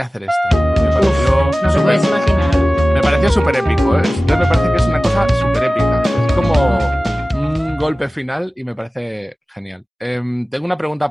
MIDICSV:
0, 0, Header, 1, 7, 480
1, 0, Start_track
1, 0, Tempo, 503356
1, 492, Time_signature, 4, 2, 24, 8
1, 10287, End_track
2, 0, Start_track
2, 0, Title_t, "Flugelhorn"
2, 0, Program_c, 0, 56
2, 268, Note_on_c, 0, 77, 91
2, 506, Note_on_c, 0, 75, 93
2, 521, Note_off_c, 0, 77, 0
2, 985, Note_on_c, 0, 73, 97
2, 1000, Note_off_c, 0, 75, 0
2, 1459, Note_on_c, 0, 75, 93
2, 1474, Note_off_c, 0, 73, 0
2, 1933, Note_off_c, 0, 75, 0
2, 1940, Note_on_c, 0, 73, 86
2, 2380, Note_off_c, 0, 73, 0
2, 2412, Note_on_c, 0, 73, 90
2, 3140, Note_on_c, 0, 70, 78
2, 3154, Note_off_c, 0, 73, 0
2, 3382, Note_on_c, 0, 67, 69
2, 3396, Note_off_c, 0, 70, 0
2, 3853, Note_off_c, 0, 67, 0
2, 4105, Note_on_c, 0, 77, 92
2, 4343, Note_on_c, 0, 75, 83
2, 4357, Note_off_c, 0, 77, 0
2, 4819, Note_on_c, 0, 73, 92
2, 4834, Note_off_c, 0, 75, 0
2, 5305, Note_on_c, 0, 75, 96
2, 5320, Note_off_c, 0, 73, 0
2, 5783, Note_on_c, 0, 73, 83
2, 5798, Note_off_c, 0, 75, 0
2, 6270, Note_on_c, 0, 77, 90
2, 6284, Note_off_c, 0, 73, 0
2, 6991, Note_on_c, 0, 75, 76
2, 7005, Note_off_c, 0, 77, 0
2, 7218, Note_off_c, 0, 75, 0
2, 7234, Note_on_c, 0, 77, 82
2, 7668, Note_off_c, 0, 77, 0
2, 10287, End_track
3, 0, Start_track
3, 0, Title_t, "Grand piano"
3, 0, Program_c, 1, 0
3, 491, Note_on_c, 1, 58, 64
3, 493, Note_on_c, 1, 61, 59
3, 500, Note_on_c, 1, 65, 59
3, 503, Note_on_c, 1, 67, 71
3, 673, Control_c, 1, 64, 127
3, 1198, Note_off_c, 1, 58, 0
3, 1200, Note_off_c, 1, 61, 0
3, 1203, Note_off_c, 1, 65, 0
3, 1204, Note_off_c, 1, 67, 0
3, 1690, Note_on_c, 1, 58, 76
3, 1693, Note_on_c, 1, 61, 64
3, 1697, Note_on_c, 1, 65, 63
3, 1702, Note_on_c, 1, 67, 80
3, 2220, Note_off_c, 1, 58, 0
3, 2221, Note_off_c, 1, 61, 0
3, 2223, Note_off_c, 1, 65, 0
3, 2226, Note_off_c, 1, 67, 0
3, 2410, Note_on_c, 1, 58, 61
3, 2413, Note_on_c, 1, 61, 59
3, 2420, Note_on_c, 1, 65, 64
3, 2422, Note_on_c, 1, 66, 57
3, 2472, Note_off_c, 1, 66, 0
3, 2481, Note_on_c, 1, 67, 68
3, 3116, Note_off_c, 1, 58, 0
3, 3117, Note_off_c, 1, 61, 0
3, 3121, Note_off_c, 1, 65, 0
3, 3151, Note_off_c, 1, 67, 0
3, 3602, Note_on_c, 1, 58, 71
3, 3606, Note_on_c, 1, 61, 68
3, 3608, Note_on_c, 1, 65, 68
3, 3613, Note_on_c, 1, 67, 82
3, 4134, Note_off_c, 1, 58, 0
3, 4136, Note_off_c, 1, 61, 0
3, 4137, Note_off_c, 1, 65, 0
3, 4140, Note_off_c, 1, 67, 0
3, 4318, Note_on_c, 1, 60, 64
3, 4323, Note_on_c, 1, 61, 66
3, 4327, Note_on_c, 1, 65, 57
3, 4330, Note_on_c, 1, 68, 69
3, 4334, Control_c, 1, 64, 0
3, 4488, Control_c, 1, 64, 127
3, 5029, Note_off_c, 1, 60, 0
3, 5031, Note_off_c, 1, 61, 0
3, 5033, Note_off_c, 1, 65, 0
3, 5035, Note_off_c, 1, 68, 0
3, 5519, Note_on_c, 1, 58, 79
3, 5523, Note_on_c, 1, 61, 65
3, 5529, Note_on_c, 1, 65, 71
3, 5530, Note_on_c, 1, 68, 83
3, 6053, Note_off_c, 1, 58, 0
3, 6055, Note_off_c, 1, 61, 0
3, 6058, Note_off_c, 1, 65, 0
3, 6058, Note_off_c, 1, 68, 0
3, 6244, Note_on_c, 1, 60, 61
3, 6249, Note_on_c, 1, 63, 57
3, 6251, Note_on_c, 1, 65, 59
3, 6255, Note_on_c, 1, 67, 52
3, 6257, Control_c, 1, 64, 0
3, 6307, Note_off_c, 1, 67, 0
3, 6312, Note_on_c, 1, 68, 70
3, 6451, Control_c, 1, 64, 127
3, 6953, Note_off_c, 1, 60, 0
3, 6956, Note_off_c, 1, 63, 0
3, 6956, Note_off_c, 1, 65, 0
3, 6987, Note_off_c, 1, 68, 0
3, 7446, Note_on_c, 1, 60, 71
3, 7450, Note_on_c, 1, 63, 62
3, 7454, Note_on_c, 1, 65, 70
3, 7457, Note_on_c, 1, 68, 83
3, 7679, Note_off_c, 1, 68, 0
3, 7685, Note_on_c, 1, 59, 70
3, 7686, Note_off_c, 1, 60, 0
3, 7686, Note_on_c, 1, 62, 63
3, 7688, Note_off_c, 1, 63, 0
3, 7690, Note_off_c, 1, 65, 0
3, 7691, Note_on_c, 1, 66, 66
3, 7693, Note_on_c, 1, 68, 87
3, 7695, Control_c, 1, 64, 0
3, 7846, Control_c, 1, 64, 127
3, 8070, Note_off_c, 1, 59, 0
3, 8071, Note_off_c, 1, 62, 0
3, 8073, Note_off_c, 1, 66, 0
3, 8074, Note_off_c, 1, 68, 0
3, 8178, Control_c, 1, 64, 0
3, 10287, End_track
4, 0, Start_track
4, 0, Title_t, "Clean electric guitar"
4, 0, Program_c, 2, 27
4, 486, Note_on_c, 2, 61, 72
4, 586, Note_off_c, 2, 61, 0
4, 729, Note_on_c, 2, 58, 61
4, 828, Note_off_c, 2, 58, 0
4, 1095, Note_on_c, 2, 58, 58
4, 1191, Note_off_c, 2, 58, 0
4, 1328, Note_on_c, 2, 61, 74
4, 1426, Note_off_c, 2, 61, 0
4, 1566, Note_on_c, 2, 63, 68
4, 1665, Note_off_c, 2, 63, 0
4, 1683, Note_on_c, 2, 61, 75
4, 1783, Note_off_c, 2, 61, 0
4, 2160, Note_on_c, 2, 63, 83
4, 2261, Note_off_c, 2, 63, 0
4, 2284, Note_on_c, 2, 61, 59
4, 2383, Note_off_c, 2, 61, 0
4, 2407, Note_on_c, 2, 61, 72
4, 2505, Note_off_c, 2, 61, 0
4, 2647, Note_on_c, 2, 58, 76
4, 2744, Note_off_c, 2, 58, 0
4, 3005, Note_on_c, 2, 58, 70
4, 3103, Note_off_c, 2, 58, 0
4, 3244, Note_on_c, 2, 61, 76
4, 3342, Note_off_c, 2, 61, 0
4, 3484, Note_on_c, 2, 63, 61
4, 3582, Note_off_c, 2, 63, 0
4, 3601, Note_on_c, 2, 61, 84
4, 3701, Note_off_c, 2, 61, 0
4, 4084, Note_on_c, 2, 63, 80
4, 4182, Note_off_c, 2, 63, 0
4, 4207, Note_on_c, 2, 61, 66
4, 4303, Note_off_c, 2, 61, 0
4, 4325, Note_on_c, 2, 61, 80
4, 4422, Note_off_c, 2, 61, 0
4, 4564, Note_on_c, 2, 58, 67
4, 4662, Note_off_c, 2, 58, 0
4, 4922, Note_on_c, 2, 58, 59
4, 5020, Note_off_c, 2, 58, 0
4, 5160, Note_on_c, 2, 61, 78
4, 5259, Note_off_c, 2, 61, 0
4, 5398, Note_on_c, 2, 63, 71
4, 5498, Note_off_c, 2, 63, 0
4, 5521, Note_on_c, 2, 61, 83
4, 5620, Note_off_c, 2, 61, 0
4, 5997, Note_on_c, 2, 63, 84
4, 6097, Note_off_c, 2, 63, 0
4, 6121, Note_on_c, 2, 61, 66
4, 6220, Note_off_c, 2, 61, 0
4, 6238, Note_on_c, 2, 61, 78
4, 6338, Note_off_c, 2, 61, 0
4, 6483, Note_on_c, 2, 60, 67
4, 6581, Note_off_c, 2, 60, 0
4, 6850, Note_on_c, 2, 60, 70
4, 6945, Note_off_c, 2, 60, 0
4, 7084, Note_on_c, 2, 61, 80
4, 7182, Note_off_c, 2, 61, 0
4, 7327, Note_on_c, 2, 63, 67
4, 7424, Note_off_c, 2, 63, 0
4, 7449, Note_on_c, 2, 61, 83
4, 7546, Note_off_c, 2, 61, 0
4, 7924, Note_on_c, 2, 62, 80
4, 8023, Note_off_c, 2, 62, 0
4, 8046, Note_on_c, 2, 61, 67
4, 8144, Note_off_c, 2, 61, 0
4, 10287, End_track
5, 0, Start_track
5, 0, Title_t, "Fingered electric bass"
5, 0, Program_c, 3, 33
5, 491, Note_on_c, 3, 39, 93
5, 665, Note_off_c, 3, 39, 0
5, 728, Note_on_c, 3, 39, 90
5, 903, Note_off_c, 3, 39, 0
5, 970, Note_on_c, 3, 37, 76
5, 1144, Note_off_c, 3, 37, 0
5, 1214, Note_on_c, 3, 39, 77
5, 1386, Note_off_c, 3, 39, 0
5, 1567, Note_on_c, 3, 39, 82
5, 1655, Note_off_c, 3, 39, 0
5, 1686, Note_on_c, 3, 51, 83
5, 1947, Note_off_c, 3, 51, 0
5, 2167, Note_on_c, 3, 39, 86
5, 2341, Note_off_c, 3, 39, 0
5, 2407, Note_on_c, 3, 39, 97
5, 2581, Note_off_c, 3, 39, 0
5, 2644, Note_on_c, 3, 39, 98
5, 2819, Note_off_c, 3, 39, 0
5, 2886, Note_on_c, 3, 37, 74
5, 3129, Note_off_c, 3, 37, 0
5, 3129, Note_on_c, 3, 39, 80
5, 3301, Note_off_c, 3, 39, 0
5, 3484, Note_on_c, 3, 39, 74
5, 3571, Note_off_c, 3, 39, 0
5, 3726, Note_on_c, 3, 41, 80
5, 3812, Note_off_c, 3, 41, 0
5, 3967, Note_on_c, 3, 29, 70
5, 4085, Note_off_c, 3, 29, 0
5, 4085, Note_on_c, 3, 31, 82
5, 4172, Note_off_c, 3, 31, 0
5, 4207, Note_on_c, 3, 29, 74
5, 4293, Note_off_c, 3, 29, 0
5, 4327, Note_on_c, 3, 34, 93
5, 4500, Note_off_c, 3, 34, 0
5, 4563, Note_on_c, 3, 34, 90
5, 4737, Note_off_c, 3, 34, 0
5, 4807, Note_on_c, 3, 32, 85
5, 4980, Note_off_c, 3, 32, 0
5, 5047, Note_on_c, 3, 34, 73
5, 5307, Note_off_c, 3, 34, 0
5, 5523, Note_on_c, 3, 34, 92
5, 5697, Note_off_c, 3, 34, 0
5, 5885, Note_on_c, 3, 46, 83
5, 5972, Note_off_c, 3, 46, 0
5, 6003, Note_on_c, 3, 31, 83
5, 6091, Note_off_c, 3, 31, 0
5, 6126, Note_on_c, 3, 32, 78
5, 6212, Note_off_c, 3, 32, 0
5, 6242, Note_on_c, 3, 37, 103
5, 6417, Note_off_c, 3, 37, 0
5, 6482, Note_on_c, 3, 37, 87
5, 6657, Note_off_c, 3, 37, 0
5, 6722, Note_on_c, 3, 34, 76
5, 6897, Note_off_c, 3, 34, 0
5, 6963, Note_on_c, 3, 36, 77
5, 7138, Note_off_c, 3, 36, 0
5, 7323, Note_on_c, 3, 36, 85
5, 7411, Note_off_c, 3, 36, 0
5, 7441, Note_on_c, 3, 48, 80
5, 7529, Note_off_c, 3, 48, 0
5, 7563, Note_on_c, 3, 36, 72
5, 7651, Note_off_c, 3, 36, 0
5, 7682, Note_on_c, 3, 40, 85
5, 7770, Note_off_c, 3, 40, 0
5, 8046, Note_on_c, 3, 38, 74
5, 8133, Note_off_c, 3, 38, 0
5, 10287, End_track
6, 0, Start_track
6, 0, Title_t, "Muted clean electric guitar strokes"
6, 851, Note_on_c, 9, 29, 40
6, 946, Note_off_c, 9, 29, 0
6, 1210, Note_on_c, 9, 29, 41
6, 1305, Note_off_c, 9, 29, 0
6, 1452, Note_on_c, 9, 29, 41
6, 1547, Note_off_c, 9, 29, 0
6, 1924, Note_on_c, 9, 29, 39
6, 2020, Note_off_c, 9, 29, 0
6, 2769, Note_on_c, 9, 29, 40
6, 2864, Note_off_c, 9, 29, 0
6, 3124, Note_on_c, 9, 29, 34
6, 3219, Note_off_c, 9, 29, 0
6, 3365, Note_on_c, 9, 29, 41
6, 3460, Note_off_c, 9, 29, 0
6, 3846, Note_on_c, 9, 29, 42
6, 3941, Note_off_c, 9, 29, 0
6, 4684, Note_on_c, 9, 29, 44
6, 4779, Note_off_c, 9, 29, 0
6, 5043, Note_on_c, 9, 29, 39
6, 5138, Note_off_c, 9, 29, 0
6, 5283, Note_on_c, 9, 29, 42
6, 5378, Note_off_c, 9, 29, 0
6, 5764, Note_on_c, 9, 29, 41
6, 5859, Note_off_c, 9, 29, 0
6, 6604, Note_on_c, 9, 29, 46
6, 6699, Note_off_c, 9, 29, 0
6, 6971, Note_on_c, 9, 29, 40
6, 7066, Note_off_c, 9, 29, 0
6, 7209, Note_on_c, 9, 29, 44
6, 7304, Note_off_c, 9, 29, 0
6, 7684, Note_on_c, 9, 29, 40
6, 7780, Note_off_c, 9, 29, 0
6, 10287, End_track
7, 0, Start_track
7, 0, Title_t, "Drums"
7, 491, Note_on_c, 9, 36, 106
7, 493, Note_on_c, 9, 42, 100
7, 587, Note_off_c, 9, 36, 0
7, 588, Note_off_c, 9, 42, 0
7, 729, Note_on_c, 9, 36, 80
7, 736, Note_on_c, 9, 42, 69
7, 824, Note_off_c, 9, 36, 0
7, 831, Note_off_c, 9, 42, 0
7, 862, Note_on_c, 9, 38, 28
7, 958, Note_off_c, 9, 38, 0
7, 972, Note_on_c, 9, 42, 92
7, 980, Note_on_c, 9, 38, 110
7, 1068, Note_off_c, 9, 42, 0
7, 1076, Note_off_c, 9, 38, 0
7, 1205, Note_on_c, 9, 42, 67
7, 1213, Note_on_c, 9, 36, 81
7, 1301, Note_off_c, 9, 42, 0
7, 1308, Note_off_c, 9, 36, 0
7, 1454, Note_on_c, 9, 42, 80
7, 1549, Note_off_c, 9, 42, 0
7, 1692, Note_on_c, 9, 42, 59
7, 1787, Note_off_c, 9, 42, 0
7, 1934, Note_on_c, 9, 42, 81
7, 1937, Note_on_c, 9, 38, 103
7, 2029, Note_off_c, 9, 42, 0
7, 2032, Note_off_c, 9, 38, 0
7, 2167, Note_on_c, 9, 42, 61
7, 2168, Note_on_c, 9, 36, 93
7, 2263, Note_off_c, 9, 36, 0
7, 2263, Note_off_c, 9, 42, 0
7, 2298, Note_on_c, 9, 38, 30
7, 2393, Note_off_c, 9, 38, 0
7, 2407, Note_on_c, 9, 42, 91
7, 2408, Note_on_c, 9, 36, 93
7, 2503, Note_off_c, 9, 42, 0
7, 2504, Note_off_c, 9, 36, 0
7, 2652, Note_on_c, 9, 42, 73
7, 2747, Note_off_c, 9, 42, 0
7, 2885, Note_on_c, 9, 42, 85
7, 2893, Note_on_c, 9, 38, 115
7, 2981, Note_off_c, 9, 42, 0
7, 2989, Note_off_c, 9, 38, 0
7, 3120, Note_on_c, 9, 42, 75
7, 3129, Note_on_c, 9, 36, 81
7, 3216, Note_off_c, 9, 42, 0
7, 3224, Note_off_c, 9, 36, 0
7, 3371, Note_on_c, 9, 42, 80
7, 3466, Note_off_c, 9, 42, 0
7, 3603, Note_on_c, 9, 36, 78
7, 3609, Note_on_c, 9, 42, 68
7, 3699, Note_off_c, 9, 36, 0
7, 3704, Note_off_c, 9, 42, 0
7, 3851, Note_on_c, 9, 42, 72
7, 3854, Note_on_c, 9, 38, 106
7, 3946, Note_off_c, 9, 42, 0
7, 3949, Note_off_c, 9, 38, 0
7, 4085, Note_on_c, 9, 42, 67
7, 4086, Note_on_c, 9, 36, 90
7, 4180, Note_off_c, 9, 42, 0
7, 4181, Note_off_c, 9, 36, 0
7, 4216, Note_on_c, 9, 38, 32
7, 4312, Note_off_c, 9, 38, 0
7, 4326, Note_on_c, 9, 36, 98
7, 4326, Note_on_c, 9, 42, 95
7, 4421, Note_off_c, 9, 42, 0
7, 4422, Note_off_c, 9, 36, 0
7, 4564, Note_on_c, 9, 36, 85
7, 4568, Note_on_c, 9, 54, 43
7, 4571, Note_on_c, 9, 42, 76
7, 4659, Note_off_c, 9, 36, 0
7, 4663, Note_off_c, 9, 54, 0
7, 4667, Note_off_c, 9, 42, 0
7, 4805, Note_on_c, 9, 42, 99
7, 4807, Note_on_c, 9, 54, 74
7, 4812, Note_on_c, 9, 38, 113
7, 4900, Note_off_c, 9, 42, 0
7, 4902, Note_off_c, 9, 54, 0
7, 4908, Note_off_c, 9, 38, 0
7, 5042, Note_on_c, 9, 42, 79
7, 5047, Note_on_c, 9, 36, 90
7, 5051, Note_on_c, 9, 54, 29
7, 5138, Note_off_c, 9, 42, 0
7, 5143, Note_off_c, 9, 36, 0
7, 5146, Note_off_c, 9, 54, 0
7, 5288, Note_on_c, 9, 54, 48
7, 5290, Note_on_c, 9, 42, 82
7, 5384, Note_off_c, 9, 54, 0
7, 5386, Note_off_c, 9, 42, 0
7, 5527, Note_on_c, 9, 42, 61
7, 5531, Note_on_c, 9, 54, 35
7, 5622, Note_off_c, 9, 42, 0
7, 5626, Note_off_c, 9, 54, 0
7, 5763, Note_on_c, 9, 54, 81
7, 5769, Note_on_c, 9, 42, 78
7, 5772, Note_on_c, 9, 38, 118
7, 5859, Note_off_c, 9, 54, 0
7, 5864, Note_off_c, 9, 42, 0
7, 5867, Note_off_c, 9, 38, 0
7, 6000, Note_on_c, 9, 42, 71
7, 6002, Note_on_c, 9, 36, 99
7, 6005, Note_on_c, 9, 54, 54
7, 6096, Note_off_c, 9, 42, 0
7, 6097, Note_off_c, 9, 36, 0
7, 6101, Note_off_c, 9, 54, 0
7, 6133, Note_on_c, 9, 38, 33
7, 6228, Note_off_c, 9, 38, 0
7, 6243, Note_on_c, 9, 36, 100
7, 6244, Note_on_c, 9, 42, 93
7, 6248, Note_on_c, 9, 54, 31
7, 6338, Note_off_c, 9, 36, 0
7, 6339, Note_off_c, 9, 42, 0
7, 6344, Note_off_c, 9, 54, 0
7, 6486, Note_on_c, 9, 42, 73
7, 6490, Note_on_c, 9, 38, 31
7, 6494, Note_on_c, 9, 54, 49
7, 6582, Note_off_c, 9, 42, 0
7, 6586, Note_off_c, 9, 38, 0
7, 6589, Note_off_c, 9, 54, 0
7, 6721, Note_on_c, 9, 42, 94
7, 6729, Note_on_c, 9, 38, 115
7, 6730, Note_on_c, 9, 54, 66
7, 6816, Note_off_c, 9, 42, 0
7, 6824, Note_off_c, 9, 38, 0
7, 6825, Note_off_c, 9, 54, 0
7, 6959, Note_on_c, 9, 42, 74
7, 6965, Note_on_c, 9, 36, 79
7, 7055, Note_off_c, 9, 42, 0
7, 7060, Note_off_c, 9, 36, 0
7, 7202, Note_on_c, 9, 36, 79
7, 7206, Note_on_c, 9, 42, 83
7, 7206, Note_on_c, 9, 54, 46
7, 7297, Note_off_c, 9, 36, 0
7, 7301, Note_off_c, 9, 42, 0
7, 7301, Note_off_c, 9, 54, 0
7, 7441, Note_on_c, 9, 36, 79
7, 7445, Note_on_c, 9, 54, 32
7, 7447, Note_on_c, 9, 42, 74
7, 7537, Note_off_c, 9, 36, 0
7, 7540, Note_off_c, 9, 54, 0
7, 7542, Note_off_c, 9, 42, 0
7, 7685, Note_on_c, 9, 54, 74
7, 7691, Note_on_c, 9, 42, 82
7, 7694, Note_on_c, 9, 38, 114
7, 7780, Note_off_c, 9, 54, 0
7, 7786, Note_off_c, 9, 42, 0
7, 7789, Note_off_c, 9, 38, 0
7, 7923, Note_on_c, 9, 42, 73
7, 7924, Note_on_c, 9, 36, 89
7, 7926, Note_on_c, 9, 54, 51
7, 8018, Note_off_c, 9, 42, 0
7, 8019, Note_off_c, 9, 36, 0
7, 8021, Note_off_c, 9, 54, 0
7, 8053, Note_on_c, 9, 38, 31
7, 8148, Note_off_c, 9, 38, 0
7, 10287, End_track
0, 0, End_of_file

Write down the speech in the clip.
a hacer esto. Y me pareció No te puedes imaginar. me pareció súper épico, ¿eh? Entonces me parece que es una cosa súper épica. Es como un golpe final y me parece genial. Em, tengo una pregunta